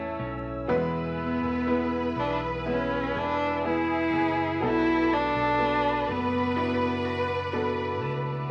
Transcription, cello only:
Already playing: A3
1.21 B3
2.19 D4
2.69 C#4
3.18 D4
3.68 E4
4.65 E4
5.13 D4
6.12 B3

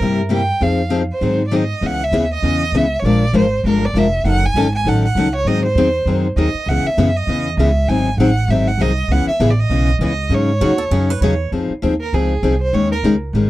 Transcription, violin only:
Already playing: A#4
0.33 G5
0.63 F5
1.12 C5
1.48 D5
1.56 D#5
1.87 F#5
2.04 E5
2.34 D#5
2.77 E5
2.99 C#5
3.05 D5
3.38 C5
3.68 A#4
3.85 D5
3.98 E5
4.27 F#5
4.45 G#5
4.75 G#5
4.89 F#5
5.05 F#5
5.36 C#5
5.48 D#5
5.66 C5
6.38 D#5
6.69 F#5
6.87 E5
7.17 D#5
7.59 E5
7.88 G#5
8.21 F#5
8.50 E5
8.68 F#5
8.82 D#5
9.12 F#5
9.28 E5
9.51 D5
9.60 D#5
10.03 D#5
10.35 C#5
12.01 A#4
12.14 G#4
12.62 C5
12.74 C#5
12.92 A#4

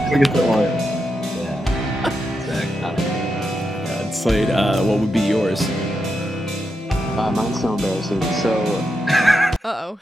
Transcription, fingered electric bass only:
Already playing: B1
1.67 C2
2.53 G2
2.97 G2
4.30 C2
5.16 G2
5.60 G2
6.91 B1
7.79 B1
8.23 B1
9.53 B1

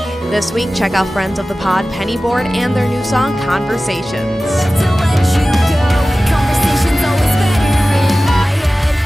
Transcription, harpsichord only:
Already playing: D#2
0.21 E2 B3 F#4 A4
0.56 F#2
0.91 D#2 B3 F#4 A4
1.25 E2
1.60 D2 B3 E4 G#4
1.95 E2
2.30 F#2 B3 E4 G#4
2.65 G#2
3.00 A2 B3 E4 G#4
3.34 C#3
3.70 B2 B3 E4 G#4
4.06 A2
4.41 F#2 C#4 E4 A4
4.75 G#2
5.11 F#2 C#4 E4 A4
5.46 E2
5.80 F#2 D4 E4 B4
6.15 G#2
6.51 F#2 D4 E4 B4
6.86 F2
7.20 D2 C#4 G#4 B4
7.56 C#2
7.92 F2 C#4 G#4 B4
8.27 F#2

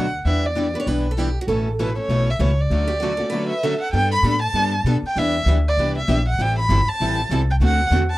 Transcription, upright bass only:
Already playing: D2
0.25 E2
0.87 B1
1.47 A1
2.08 B1
2.39 C#2
2.70 D2
3.93 G2
4.23 A2
4.53 G2
4.84 B2
5.02 muted upright bass stroke
5.16 E2
5.46 D2
5.77 C2
6.08 A#1
6.39 A1
6.69 G1
6.87 muted upright bass stroke
7.00 A1
7.29 C2
7.60 D2
7.90 E2

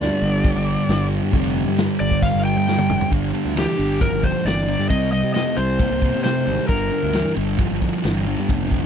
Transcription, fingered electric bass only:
0.22 G1
0.56 G1
0.89 G1
1.23 G2
1.34 F1
1.68 G2
2.01 G1
2.35 G1
2.57 G2
2.90 F1
3.12 G1
3.45 D2
3.79 G1
4.12 G1
4.45 G1
4.79 G2
4.91 C2
5.23 C3
5.57 C2
5.91 C2
6.14 C3
6.47 G#1
6.69 G1
7.03 D2
7.37 G1
7.71 G1
8.05 G1
8.39 G2
8.50 F1

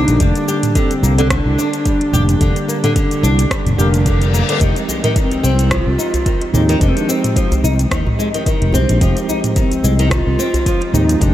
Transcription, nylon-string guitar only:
Already playing: D4
0.21 G3
0.48 G4
0.75 D3
1.03 A#3
1.18 D3
1.31 D3
1.58 D4
1.86 G3
2.13 G4
2.41 D3
2.68 A#3
2.84 D3
2.96 D3
3.23 D4
3.51 G3
3.78 G4
4.06 D3
4.34 A#3
4.49 D3
4.61 D#3
4.88 G#3
5.04 D#3
5.16 D#3
5.43 C4
5.71 F3
5.98 D#4
6.26 D#3
6.54 G#3
6.69 D#3
6.81 D#3
7.09 C4
7.36 F3
7.64 D#4
7.91 D#3
8.19 G#3
8.34 D#3
8.47 D#3
8.74 C4
9.01 F3
9.29 D#4
9.56 D#3
9.84 G#3
9.99 D#3
10.11 D#3
10.39 C4
10.66 F3
10.94 D#4
11.21 D#3

